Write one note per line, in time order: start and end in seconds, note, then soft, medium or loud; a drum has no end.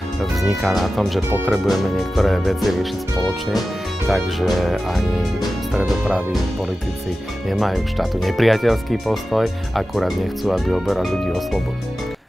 0.00 0.28 F3 medium
0.00 0.26 G#3 medium
0.00 0.22 C#4 medium
0.00 0.25 C#4 medium
0.00 0.28 C#4 medium
0.00 0.22 F4 medium
0.00 0.26 F4 medium
0.00 0.26 G#4 medium
0.00 0.22 A#4 medium
0.00 0.29 C#5 loud
0.12 0.26 D#2 medium
0.12 closed hi-hat medium
0.29 0.54 C#2 loud
0.29 1.02 C#3 medium
0.29 4.91 G#3 medium
0.29 1.21 B3 medium
0.29 0.60 B3 medium
0.29 1.21 D#4 medium
0.29 1.18 D#4 medium
0.29 0.60 D#4 medium
0.29 0.75 F4 medium
0.29 1.21 F4 medium
0.29 0.60 F4 medium
0.29 0.61 A#4 medium
0.29 0.76 B4 loud
0.29 0.61 C#5 medium
0.29 kick loud
0.29 closed hi-hat medium
0.58 0.73 F2 medium
0.58 closed hi-hat medium
0.67 0.82 B3 medium
0.67 0.82 D#4 medium
0.67 0.82 F4 medium
0.67 0.82 A#4 medium
0.67 0.82 C#5 medium
0.75 1.15 D2 medium
0.75 1.19 B3 medium
0.75 1.19 F4 medium
0.75 1.22 G#4 loud
0.75 snare loud
0.75 closed hi-hat medium
0.91 1.15 B3 medium
0.91 1.15 D#4 medium
0.91 1.15 F4 medium
0.91 1.15 A#4 medium
0.91 1.15 C#5 medium
1.05 snare soft
1.05 closed hi-hat medium
1.22 1.62 C#2 loud
1.22 3.06 C#3 medium
1.22 1.95 C#3 medium
1.22 4.91 F#3 medium
1.22 1.53 C#4 medium
1.22 2.12 C#4 medium
1.22 3.07 F#4 medium
1.22 1.68 F#4 medium
1.22 1.53 F#4 medium
1.22 1.66 A#4 loud
1.22 1.54 A#4 medium
1.22 kick loud
1.22 closed hi-hat medium
1.52 closed hi-hat medium
1.60 1.74 C#4 medium
1.60 1.75 F#4 medium
1.60 1.75 A#4 medium
1.68 1.99 C2 loud
1.68 2.88 F#4 medium
1.68 2.88 A#4 medium
1.68 2.92 C#5 medium
1.68 snare loud
1.68 closed hi-hat medium
1.83 2.08 C#4 medium
1.83 2.08 F#4 medium
1.83 2.08 A#4 medium
1.98 2.13 A#1 medium
1.98 closed hi-hat medium
2.15 2.41 F2 loud
2.15 2.46 C#4 medium
2.15 2.46 F#4 medium
2.15 2.47 A#4 medium
2.15 kick loud
2.15 closed hi-hat medium
2.45 2.59 D#2 loud
2.45 closed hi-hat medium
2.53 2.68 C#4 medium
2.53 2.68 F#4 medium
2.53 2.68 A#4 medium
2.61 3.01 C#2 medium
2.61 snare loud
2.61 closed hi-hat medium
2.77 3.01 C#4 medium
2.77 3.01 F#4 medium
2.77 3.01 A#4 loud
2.92 snare soft
2.92 closed hi-hat medium
3.08 3.48 D#2 loud
3.08 4.93 D#3 medium
3.08 3.81 D#3 medium
3.08 3.39 D#4 medium
3.08 3.98 D#4 medium
3.08 4.93 F#4 medium
3.08 3.98 F#4 medium
3.08 3.40 F#4 medium
3.08 3.51 A#4 loud
3.08 3.40 A#4 medium
3.08 kick loud
3.08 closed hi-hat loud
3.38 closed hi-hat medium
3.47 3.61 D#4 medium
3.47 3.61 F#4 medium
3.47 3.61 C#5 medium
3.54 3.80 F#2 medium
3.54 3.84 D#5 loud
3.54 snare loud
3.54 closed hi-hat medium
3.70 3.94 D#4 medium
3.70 3.94 F#4 medium
3.70 3.95 A#4 medium
3.84 3.99 F2 medium
3.84 4.01 C#5 loud
3.84 closed hi-hat medium
4.00 4.27 D#2 medium
4.00 4.32 D#4 medium
4.00 4.31 D#4 medium
4.00 4.33 F#4 medium
4.00 4.91 F#4 medium
4.00 4.33 G#4 medium
4.00 4.31 A#4 loud
4.00 kick loud
4.00 closed hi-hat medium
4.31 4.46 C#2 medium
4.31 4.91 D#4 medium
4.31 4.74 G#4 medium
4.31 closed hi-hat medium
4.40 4.54 D#4 medium
4.40 4.54 F#4 medium
4.40 4.55 C#5 medium
4.48 4.88 A1 medium
4.48 snare loud
4.48 closed hi-hat medium
4.63 4.87 D#4 medium
4.63 4.87 F#4 medium
4.63 4.88 C#5 medium
4.77 5.68 C#4 medium
4.77 5.68 F4 medium
4.77 5.36 G#4 loud
4.77 closed hi-hat medium
4.86 snare soft
4.94 5.34 G#1 loud
4.94 5.68 G#2 medium
4.94 5.87 F3 medium
4.94 5.87 G#3 medium
4.94 5.87 C#4 medium
4.94 5.26 C#4 medium
4.94 5.26 F4 medium
4.94 5.87 G#4 medium
4.94 5.26 G#4 medium
4.94 kick loud
4.94 closed hi-hat medium
5.25 closed hi-hat medium
5.33 5.47 C#4 medium
5.33 5.48 F4 medium
5.33 5.48 G#4 medium
5.40 5.81 A#1 loud
5.40 5.71 C#5 loud
5.40 snare loud
5.40 closed hi-hat medium
5.57 5.81 C#4 medium
5.57 5.81 F4 medium
5.57 5.81 A#4 medium
5.71 6.61 D#4 medium
5.71 6.61 G#4 medium
5.71 6.34 C5 loud
5.71 kick loud
5.71 closed hi-hat medium
5.88 6.09 G#1 loud
5.88 6.09 G#2 loud
5.88 6.80 D#3 medium
5.88 6.80 G#3 medium
5.88 6.08 C4 medium
5.88 6.81 C4 medium
5.88 6.09 D#4 loud
5.88 6.80 G#4 medium
5.88 6.09 G#4 medium
5.88 kick loud
5.88 snare loud
5.88 crash medium
6.34 6.55 G#1 medium
6.34 6.55 C4 loud
6.34 6.55 D#4 loud
6.34 kick loud
6.34 snare loud
6.34 crash medium
6.81 7.21 C#2 loud
6.81 7.55 C#3 soft
6.81 10.53 F3 medium
6.81 7.74 G#3 medium
6.81 7.12 G#3 medium
6.81 7.74 G#3 medium
6.81 7.74 C#4 medium
6.81 7.13 C#4 soft
6.81 7.74 F4 medium
6.81 7.13 F4 medium
6.81 7.30 G#4 medium
6.81 7.74 G#4 medium
6.81 7.13 C#5 medium
6.81 kick medium
6.81 crash medium
7.11 closed hi-hat medium
7.20 7.45 G#3 medium
7.20 7.45 C#4 medium
7.20 7.45 F4 medium
7.20 7.45 C#5 medium
7.28 7.68 C2 medium
7.28 7.72 C#5 medium
7.28 cross-stick loud
7.28 closed hi-hat medium
7.58 7.75 G#3 medium
7.58 7.75 C#4 medium
7.58 7.76 F4 medium
7.58 7.76 C#5 medium
7.58 closed hi-hat medium
7.75 8.15 F1 medium
7.75 8.68 A3 medium
7.75 8.68 C4 soft
7.75 8.68 C4 medium
7.75 8.68 D#4 medium
7.75 10.55 F4 medium
7.75 8.68 A4 medium
7.75 8.24 C5 medium
7.75 kick medium
7.75 closed hi-hat medium
8.04 8.17 A3 medium
8.04 8.17 D#4 medium
8.04 8.17 F4 medium
8.04 8.18 C5 medium
8.04 closed hi-hat medium
8.21 8.62 D2 medium
8.21 8.59 A3 medium
8.21 8.59 D#4 medium
8.21 8.59 F4 medium
8.21 8.51 A4 medium
8.21 8.60 C5 medium
8.21 cross-stick medium
8.21 closed hi-hat medium
8.52 9.19 A#4 medium
8.52 cross-stick soft
8.52 closed hi-hat medium
8.68 9.09 C#2 medium
8.68 9.43 C#3 medium
8.68 9.63 F3 medium
8.68 9.00 A#3 medium
8.68 9.62 A#3 medium
8.68 12.15 C#4 medium
8.68 9.00 C#4 medium
8.68 12.15 C#4 medium
8.68 9.00 F4 soft
8.68 9.62 A#4 medium
8.68 9.01 C#5 medium
8.68 kick medium
8.68 closed hi-hat medium
8.99 closed hi-hat medium
9.08 9.33 A#3 medium
9.08 9.33 C#4 medium
9.08 9.33 F4 medium
9.08 9.33 C#5 medium
9.16 9.42 D#2 medium
9.16 10.37 C#5 medium
9.16 cross-stick loud
9.16 closed hi-hat medium
9.46 9.61 F2 medium
9.46 9.63 A#3 medium
9.46 9.63 C#4 medium
9.46 9.63 F4 soft
9.46 9.64 C#5 medium
9.46 closed hi-hat medium
9.63 10.03 C#2 medium
9.63 10.37 C#3 medium
9.63 10.57 G#3 medium
9.63 10.56 B3 medium
9.63 10.57 B3 medium
9.63 10.56 G#4 medium
9.63 kick medium
9.63 closed hi-hat medium
9.93 10.05 G#3 medium
9.93 10.05 C#4 medium
9.93 10.05 F4 medium
9.93 10.06 B4 medium
9.93 closed hi-hat medium
10.10 10.50 G1 medium
10.10 10.47 G#3 medium
10.10 10.47 C#4 medium
10.10 10.47 F4 medium
10.10 10.48 G#4 medium
10.10 cross-stick loud
10.10 closed hi-hat medium
10.41 closed hi-hat medium
10.57 11.04 F#1 medium
10.57 11.50 F#3 medium
10.57 11.51 F#3 medium
10.57 10.88 A#3 medium
10.57 11.51 A#3 medium
10.57 10.88 C#4 medium
10.57 10.89 F#4 medium
10.57 11.51 F#4 medium
10.57 11.51 A#4 medium
10.57 11.06 A#4 medium
10.57 10.89 C#5 medium
10.57 kick medium
10.57 closed hi-hat medium
10.88 closed hi-hat medium
10.96 11.21 A#3 medium
10.96 11.21 C#4 medium
10.96 11.21 F#4 medium
10.96 11.22 C#5 medium
11.04 11.44 A#1 medium
11.04 11.33 D#5 loud
11.04 cross-stick medium
11.04 closed hi-hat medium
11.35 11.51 A#3 medium
11.35 11.52 C#4 medium
11.35 11.52 F#4 medium
11.35 11.52 A#4 medium
11.35 11.52 D#5 medium
11.35 closed hi-hat medium
11.51 11.91 B1 medium
11.51 12.15 B2 medium
11.51 12.15 D#3 medium
11.51 12.15 A3 medium
11.51 12.15 B3 medium
11.51 12.15 D#4 medium
11.51 12.15 A4 medium
11.51 12.00 C#5 medium
11.51 kick loud
11.51 closed hi-hat medium
11.81 11.93 A3 medium
11.81 11.93 C#4 medium
11.81 11.94 D#4 medium
11.81 11.94 B4 medium
11.81 closed hi-hat medium
11.98 12.15 A1 medium
11.98 12.15 A3 medium
11.98 12.15 C#4 medium
11.98 12.15 D#4 medium
11.98 12.15 A4 medium
11.98 12.15 B4 medium
11.98 cross-stick loud
11.98 closed hi-hat medium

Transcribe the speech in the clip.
vzniká na tom, že potrebujeme niektoré veci riešiť spoločne, takže ani stredopraví politici nemajú k štátu nepriateľský postoj, akurát nechcú, aby oberali ľudí o slobodu.